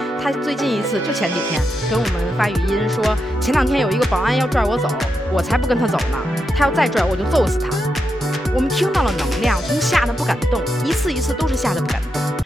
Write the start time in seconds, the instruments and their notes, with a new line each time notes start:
Already playing: supersaw synth D3 B3 F#4, grand piano B3 D4 F#4
0.00 grand piano A4
0.33 grand piano B3 D4 F#4 A4
0.58 supersaw synth C#3 A3 G4, grand piano C#4 E4 G4 A4, reverse cymbal
0.83 clean electric guitar B4
0.96 grand piano C#4 E4 G4 B4
1.08 clean electric guitar C#5
1.32 grand piano C#4 E4 G4 B4
1.56 analog synth bass B1, supersaw synth D3 B3 A4, grand piano B3 D4 F#4 A4, clean electric guitar B4, kick, closed hi-hat, crash, impact
1.70 closed hi-hat
1.81 analog synth bass B2, clean electric guitar A4
1.94 analog synth bass B2, grand piano B3 D4 F#4 A4, closed hi-hat
2.06 analog synth bass F#1, kick, clap, closed hi-hat
2.19 closed hi-hat
2.31 analog synth bass B2
2.44 closed hi-hat
2.55 analog synth bass B1, clean electric guitar A4, kick, closed hi-hat
2.62 clean electric guitar G4
2.68 grand piano B3 D4 F#4 A4, clean electric guitar A4, closed hi-hat
2.80 analog synth bass B2
2.93 closed hi-hat
3.04 analog synth bass B1, clean electric guitar F#4, kick, clap, closed hi-hat
3.18 closed hi-hat
3.29 analog synth bass C#2
3.42 closed hi-hat
3.54 analog synth bass D2, grand piano B3 D4 F#4 A4, clean electric guitar F#4, supersaw synth F#4, kick, closed hi-hat
3.67 closed hi-hat
3.78 analog synth bass D3, clean electric guitar A4
3.91 analog synth bass D3, closed hi-hat
4.03 analog synth bass A1, kick, clap, closed hi-hat
4.16 closed hi-hat
4.27 analog synth bass D3, grand piano B3 D4 F#4 B4
4.40 closed hi-hat
4.52 analog synth bass D2, clean electric guitar F#4, kick, closed hi-hat
4.65 closed hi-hat
4.76 analog synth bass D3, clean electric guitar B4
4.89 grand piano B3 D4 F#4 A4, closed hi-hat
5.01 analog synth bass D2, clean electric guitar C#5, kick, clap, closed hi-hat
5.14 closed hi-hat
5.26 analog synth bass D#2
5.39 closed hi-hat
5.50 analog synth bass E2, supersaw synth G3 E4, grand piano B3 D4 E4 G4, clean electric guitar B4, kick, closed hi-hat
5.64 closed hi-hat
5.75 analog synth bass E3, clean electric guitar A4
5.88 analog synth bass E3, grand piano B3 D4 E4 G4, closed hi-hat
5.99 analog synth bass B1, kick, clap, closed hi-hat
6.13 closed hi-hat
6.25 analog synth bass E3
6.37 closed hi-hat
6.49 analog synth bass E2, clean electric guitar A4, kick, closed hi-hat
6.62 grand piano B3 D4 E4 G4, closed hi-hat
6.74 analog synth bass E3
6.86 closed hi-hat
6.98 analog synth bass E2, clean electric guitar F#4, kick, clap, closed hi-hat
7.11 closed hi-hat
7.22 analog synth bass D2, grand piano B3 D4 F#4 A4, supersaw synth B3 F#4
7.35 closed hi-hat
7.47 clean electric guitar F#4, kick, closed hi-hat
7.60 closed hi-hat
7.71 analog synth bass D3, clean electric guitar A4, open hi-hat
7.85 analog synth bass D3, closed hi-hat
7.96 analog synth bass A1, kick, clap, closed hi-hat
8.09 closed hi-hat
8.21 analog synth bass D3, grand piano B3 D4 F#4 A4, clean electric guitar G4, open hi-hat
8.34 clap, closed hi-hat
8.45 analog synth bass D2, clean electric guitar F#4, kick, closed hi-hat
8.59 closed hi-hat
8.70 analog synth bass D3, clean electric guitar A4, open hi-hat
8.83 grand piano B3 D4 F#4 A4, closed hi-hat
8.95 analog synth bass D2, clean electric guitar B4, kick, snare, closed hi-hat
9.08 snare, closed hi-hat
9.19 analog synth bass A#1, snare, open hi-hat
9.32 snare, closed hi-hat
9.44 analog synth bass B1, grand piano B3 D4 F#4 A4, supersaw synth A4, clean electric guitar D5, kick, crash
9.57 closed hi-hat
9.62 clean electric guitar E5
9.68 analog synth bass B2, clean electric guitar D5, open hi-hat
9.82 analog synth bass B2, grand piano B3 D4 F#4 A4, closed hi-hat
9.93 analog synth bass F#1, kick, clap, closed hi-hat
10.06 closed hi-hat
10.18 analog synth bass B2, open hi-hat
10.31 closed hi-hat
10.42 analog synth bass B1, clean electric guitar B4, kick, closed hi-hat
10.55 grand piano B3 D4 F#4 A4, closed hi-hat
10.67 analog synth bass B2, open hi-hat
10.80 closed hi-hat
10.91 analog synth bass B1, clean electric guitar A4, kick, clap, closed hi-hat
11.05 closed hi-hat
11.16 analog synth bass C#2, open hi-hat
11.29 clean electric guitar B4, closed hi-hat
11.40 analog synth bass D2, grand piano B3 D4 F#4 A4, supersaw synth F#4, kick, closed hi-hat
11.54 closed hi-hat
11.65 analog synth bass D3, open hi-hat
11.78 analog synth bass D3, closed hi-hat
11.90 analog synth bass A1, kick, clap, closed hi-hat
12.03 closed hi-hat
12.14 analog synth bass D3, grand piano B3 D4 F#4 A4, open hi-hat
12.27 closed hi-hat
12.39 analog synth bass D2, kick, closed hi-hat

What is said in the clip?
他最近一次就前几天跟我们发语音说，前两天有一个保安要拽我走，我才不跟他走呢，他要再拽我就揍死他。我们听到了能量，从吓得不敢动，一次一次都是吓得不敢动，